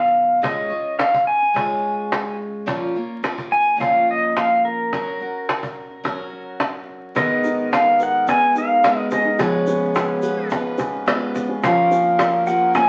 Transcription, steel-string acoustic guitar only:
0.00 0.43 B2 medium
0.00 0.41 D#3 medium
0.00 0.42 F#3 medium
0.00 0.43 B3 medium
0.00 0.43 D#4 medium
0.00 0.43 B4 medium
0.42 0.71 C#3 medium
0.42 0.71 G#3 medium
0.42 0.71 C#4 medium
0.42 0.70 F4 medium
0.42 0.68 C#5 medium
0.69 1.55 C#4 soft
0.69 1.55 F4 soft
0.69 1.57 C#5 soft
1.54 2.66 C#3 medium
1.54 2.67 G#3 medium
1.54 2.67 C#4 medium
1.54 2.67 F4 medium
1.54 2.68 C#5 medium
2.66 2.95 A#2 medium
2.66 2.95 F3 medium
2.66 2.95 A#3 medium
2.66 2.95 C#4 medium
2.66 2.95 F4 medium
2.66 2.94 A#4 loud
2.95 3.22 A#3 soft
2.95 3.22 C#4 soft
2.95 3.23 F4 soft
2.95 3.24 A#4 soft
3.23 3.77 A#3 medium
3.23 3.79 C#4 medium
3.23 3.79 F4 medium
3.23 3.80 A#4 medium
3.77 4.90 A#2 medium
3.77 4.91 F3 medium
3.77 4.92 A#3 medium
3.77 4.92 C#4 medium
3.77 4.92 F4 medium
3.77 4.94 A#4 medium
4.93 5.20 F#3 medium
4.93 5.21 C#4 medium
4.93 5.20 F#4 medium
4.93 5.19 A#4 medium
5.20 6.04 C#4 soft
5.20 6.04 F#4 soft
5.20 6.04 A#4 soft
6.04 7.16 F#3 medium
6.04 7.16 C#4 medium
6.04 7.17 F#4 medium
6.04 7.17 A#4 medium
7.15 8.27 G#2 medium
7.15 8.27 D#3 medium
7.15 8.26 G#3 medium
7.15 8.27 B3 medium
7.15 8.27 D#4 medium
7.15 8.28 A#4 medium
8.27 8.83 G#3 medium
8.27 8.83 B3 medium
8.27 8.84 D#4 medium
8.27 8.84 A#4 medium
8.84 9.38 G#3 medium
8.84 9.38 B3 medium
8.84 9.39 D#4 medium
8.84 9.40 A#4 medium
9.39 10.23 G#2 medium
9.39 10.23 C#3 medium
9.39 10.23 G#3 medium
9.39 10.23 B3 medium
9.39 10.23 F4 loud
9.39 10.21 B4 loud
10.23 10.49 G#3 soft
10.23 10.49 B3 soft
10.23 10.50 F4 soft
10.23 10.50 B4 medium
10.50 11.05 G#3 medium
10.50 11.06 B3 medium
10.50 11.07 F4 medium
10.50 11.07 B4 medium
11.06 11.62 G#3 medium
11.06 11.63 B3 medium
11.06 11.64 F4 medium
11.06 11.63 B4 medium
11.64 12.47 A#2 medium
11.64 12.89 F3 medium
11.64 12.47 A#3 medium
11.64 12.49 C#4 medium
11.64 12.48 F4 medium
11.64 12.47 A#4 loud
12.48 12.75 A#3 soft
12.48 12.76 C#4 soft
12.48 12.75 F4 soft
12.48 12.75 A#4 medium
12.76 12.89 A#3 medium
12.76 12.89 C#4 medium
12.76 12.89 F4 medium
12.76 12.89 A#4 medium

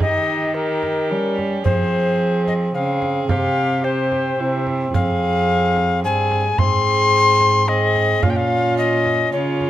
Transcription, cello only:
0.01 1.13 D#3 medium
1.11 1.65 G3 medium
1.65 2.73 F3 medium
2.75 3.29 C#3 medium
3.30 4.37 C3 medium
4.40 4.94 C3 medium
4.95 6.06 F2 medium
6.04 6.58 G2 medium
6.59 8.20 G#2 medium
8.23 9.31 A#2 medium
9.33 9.70 C#3 medium

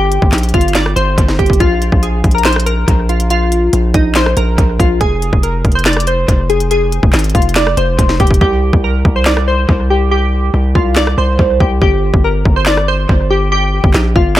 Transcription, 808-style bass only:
0.00 0.19 G1 loud
0.22 0.32 G1 loud
0.33 0.53 A#1 loud
0.54 0.95 G1 loud
0.96 1.17 G1 medium
1.18 1.38 G1 loud
1.39 1.60 G1 loud
1.60 1.91 A#1 loud
1.92 2.23 A#1 loud
2.24 2.85 A#1 loud
2.88 3.70 A#1 loud
3.73 3.94 A#1 loud
3.94 4.35 A#1 loud
4.37 4.57 A#1 loud
4.58 4.79 A#1 loud
4.80 5.00 A#1 loud
5.01 5.31 F1 loud
5.33 5.63 F1 loud
5.65 6.26 F1 loud
6.28 7.00 F1 loud
7.03 7.13 F1 loud
7.14 7.34 G#1 loud
7.35 7.76 F1 loud
7.77 7.98 F1 loud
7.99 8.19 F1 loud
8.20 8.40 F1 loud
8.41 8.72 C2 loud
8.73 9.04 C2 loud
9.05 9.66 C2 loud
9.69 10.51 C2 loud
10.54 10.74 C2 loud
10.75 11.16 C2 loud
11.18 11.38 C2 medium
11.39 11.59 C2 loud
11.60 11.81 C2 loud
11.82 12.12 G1 loud
12.14 12.44 G1 loud
12.45 13.07 G1 loud
13.09 13.81 G1 loud
13.84 13.94 G1 loud
13.94 14.15 A#1 loud
14.16 14.40 G1 loud

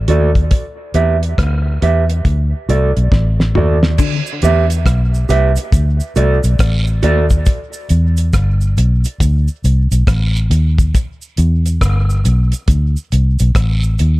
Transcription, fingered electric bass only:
0.08 0.50 D#2 medium
0.94 1.36 E2 medium
1.38 1.80 D2 medium
1.82 2.24 E2 medium
2.25 2.52 D2 loud
2.69 2.96 C2 medium
2.97 3.12 B1 medium
3.12 3.54 A1 medium
3.57 3.98 D#2 medium
4.43 4.84 E2 medium
4.86 5.28 B1 loud
5.29 5.56 C2 medium
5.73 6.00 D2 loud
6.16 6.43 C2 medium
6.44 6.59 B1 medium
6.59 7.01 A1 medium
7.03 7.45 D#2 medium
7.90 8.32 E2 loud
8.33 8.75 G1 loud
8.78 9.04 B1 medium
9.20 9.47 D2 loud
9.64 9.91 C2 medium
9.91 10.07 B1 medium
10.08 10.49 A1 medium
10.50 10.92 D#2 medium
11.38 11.80 E2 loud
11.82 12.23 G1 medium
12.25 12.52 B1 medium
12.68 12.95 D2 loud
13.12 13.39 C2 medium
13.40 13.54 B1 medium
13.55 13.97 A1 medium
14.00 14.20 D#2 medium

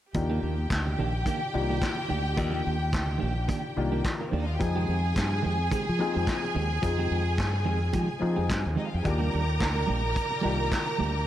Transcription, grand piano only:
0.15 1.14 D#3 medium
0.15 1.14 A#3 medium
0.15 1.14 D4 medium
0.15 1.14 F4 medium
0.15 1.14 G4 medium
1.54 2.28 D#3 medium
1.54 2.28 A#3 medium
1.54 2.28 D4 medium
1.54 2.29 F4 medium
1.54 2.29 G4 medium
2.37 3.36 D#3 medium
2.37 3.36 A#3 medium
2.37 3.36 D4 medium
2.37 3.36 F4 medium
2.37 3.37 A#4 medium
3.76 4.51 D#3 medium
3.76 4.51 A#3 medium
3.76 4.51 D4 medium
3.76 4.51 F4 medium
3.76 4.51 G4 medium
4.59 5.58 F3 medium
4.59 5.58 C4 medium
4.59 5.58 D#4 medium
4.59 5.59 F4 medium
4.59 5.59 G#4 medium
5.99 6.73 F3 medium
5.99 6.73 C4 medium
5.99 6.74 D#4 medium
5.99 6.74 F4 medium
5.99 6.74 G#4 medium
6.82 7.81 F3 medium
6.82 7.81 C4 medium
6.82 7.81 D#4 medium
6.82 7.81 F4 medium
6.82 7.82 G#4 medium
8.19 8.94 F3 medium
8.19 8.95 C4 medium
8.19 8.95 D#4 medium
8.19 8.96 F4 medium
8.19 8.96 G#4 medium
9.04 10.03 D#3 medium
9.04 10.03 A#3 medium
9.04 10.03 D4 medium
9.04 10.03 F4 medium
9.04 10.04 G4 medium
10.43 11.17 D#3 medium
10.43 11.17 A#3 medium
10.43 11.18 D4 medium
10.43 11.18 F4 medium
10.43 11.18 G4 medium

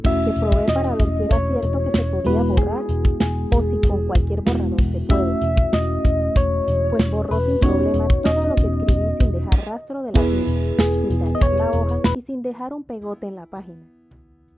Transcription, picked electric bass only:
0.05 0.27 E1 medium
0.37 0.59 E1 medium
0.68 0.91 E1 medium
1.00 1.22 E1 medium
1.31 1.54 E1 medium
1.63 1.86 E1 medium
1.94 2.17 E1 medium
2.26 2.71 E1 loud
2.89 3.12 E1 medium
3.21 3.44 E1 medium
3.52 3.75 E1 loud
3.83 4.06 E1 loud
4.15 4.38 E1 loud
4.47 4.70 E1 medium
4.79 5.01 E1 loud
5.10 5.33 E1 loud
5.42 5.64 E1 loud
5.73 5.96 E1 medium
6.05 6.28 E1 medium
6.36 6.59 E1 loud
6.68 6.91 E1 medium
6.99 7.22 E1 loud
7.31 7.54 E1 loud
7.62 7.85 E1 loud
7.94 8.17 E1 loud
8.26 8.48 E1 loud
8.57 8.80 E1 medium
8.89 9.11 E1 loud
9.20 9.43 E1 loud
10.16 10.38 E1 loud
10.47 10.70 E1 medium
10.79 11.01 E1 medium
11.10 11.33 E1 medium
11.42 11.64 E1 loud
11.73 11.96 E1 loud
12.05 12.15 E1 loud

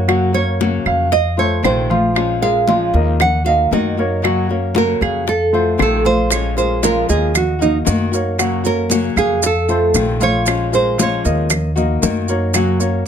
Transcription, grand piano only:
0.08 0.29 F#3 medium
0.08 0.29 F#4 medium
0.08 0.30 F#5 medium
0.35 0.77 A#3 medium
0.35 0.77 A#4 medium
0.35 0.78 C#5 medium
0.87 1.29 F5 loud
1.38 1.80 A3 medium
1.38 1.81 A4 medium
1.38 1.81 C5 medium
1.90 2.32 F3 loud
1.90 2.32 F4 medium
1.90 2.33 F5 medium
2.42 2.63 G#3 medium
2.42 2.63 G#4 medium
2.42 2.64 A#4 medium
2.68 2.89 F3 medium
2.68 2.89 F4 medium
2.68 2.90 F5 medium
2.95 3.37 A#3 medium
2.95 3.37 A#4 medium
2.95 3.37 D#5 medium
3.47 3.89 A#3 medium
3.47 3.89 A#4 medium
3.47 3.89 D#5 medium
3.99 4.19 A#3 medium
3.99 4.20 A#4 medium
3.99 4.20 C#5 medium
4.25 4.46 F#3 medium
4.25 4.46 F#4 medium
4.25 4.46 F#5 medium
4.50 4.93 A#3 medium
4.50 4.93 A#4 medium
4.50 4.93 C#5 medium
5.02 5.44 F5 medium
5.53 5.96 A3 medium
5.53 5.96 A4 medium
5.53 5.96 C5 medium
6.04 6.47 F3 medium
6.04 6.48 F4 medium
6.04 6.48 F5 medium
6.57 6.78 G#3 medium
6.57 6.78 G#4 medium
6.57 6.78 A#4 medium
6.83 7.04 F3 medium
6.83 7.04 F4 medium
6.83 7.05 F5 medium
7.09 7.52 A#3 medium
7.09 7.52 A#4 medium
7.09 7.52 D#5 medium
7.61 8.03 A#3 medium
7.61 8.04 A#4 medium
7.61 8.04 D#5 medium
8.13 8.35 A#3 medium
8.13 8.35 A#4 medium
8.13 8.35 C#5 medium
8.39 8.60 F#3 medium
8.39 8.60 F#4 medium
8.39 8.61 F#5 medium
8.64 9.07 A#3 medium
8.64 9.07 A#4 medium
8.64 9.08 C#5 medium
9.17 9.60 F5 medium
9.69 10.11 A3 medium
9.69 10.12 A4 medium
9.69 10.12 C5 medium
10.21 10.63 F3 medium
10.21 10.64 F4 medium
10.21 10.64 F5 loud
10.72 10.94 G#3 medium
10.72 10.94 G#4 medium
10.72 10.94 A#4 medium
10.98 11.20 F3 medium
10.98 11.20 F4 medium
10.98 11.20 F5 medium
11.25 11.67 A#3 medium
11.25 11.68 A#4 medium
11.25 11.68 D#5 medium
11.76 12.19 A#3 medium
11.76 12.19 A#4 medium
11.76 12.20 D#5 medium
12.29 12.50 A#3 medium
12.29 12.50 A#4 medium
12.29 12.51 C#5 medium
12.54 12.76 F#3 medium
12.54 12.76 F#4 medium
12.54 12.76 F#5 medium
12.80 13.07 A#3 medium
12.80 13.07 A#4 medium
12.80 13.07 C#5 medium

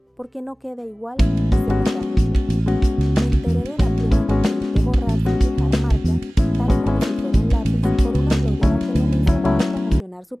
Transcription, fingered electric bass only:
1.19 1.59 A1 medium
1.68 1.80 G#1 medium
2.01 muted fingered electric bass stroke soft
2.17 2.31 A1 medium
2.48 2.75 A1 medium
2.98 3.37 C#2 medium
3.47 3.60 E2 medium
3.64 muted fingered electric bass stroke soft
3.79 4.19 A1 medium
4.28 4.40 G#1 medium
4.61 muted fingered electric bass stroke soft
4.76 4.90 A1 medium
5.07 5.34 A1 medium
5.58 5.96 C#2 medium
6.04 6.19 E2 medium
6.22 muted fingered electric bass stroke soft
6.37 6.77 A1 medium
6.86 6.98 G#1 medium
7.18 muted fingered electric bass stroke soft
7.34 7.48 A1 medium
7.65 7.92 A1 medium
8.15 8.53 C#2 medium
8.62 8.77 D2 medium
8.81 muted fingered electric bass stroke soft
8.95 9.35 D2 medium
9.45 9.57 C#2 medium
9.76 muted fingered electric bass stroke soft
9.91 10.00 D2 medium

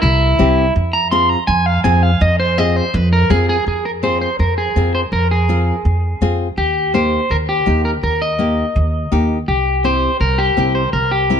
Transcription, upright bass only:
0.03 0.32 C2 loud
0.40 0.69 C2 medium
0.76 1.34 F2 medium
1.48 1.77 F2 loud
1.84 2.14 F2 loud
2.21 2.79 F2 loud
2.94 3.23 F2 loud
3.30 3.59 F2 medium
3.67 4.25 F2 medium
4.39 4.68 F2 medium
4.76 5.05 F2 medium
5.12 5.70 F2 medium
5.85 6.14 F2 medium
6.21 6.50 F2 medium
6.57 7.16 D#2 medium
7.30 7.59 D#2 medium
7.67 7.96 D#2 medium
8.03 8.61 D#2 medium
8.76 9.05 D#2 loud
9.12 9.41 D#2 medium
9.48 10.06 C2 medium
10.20 10.50 C2 medium
10.57 10.86 C2 medium
10.93 11.39 C2 medium

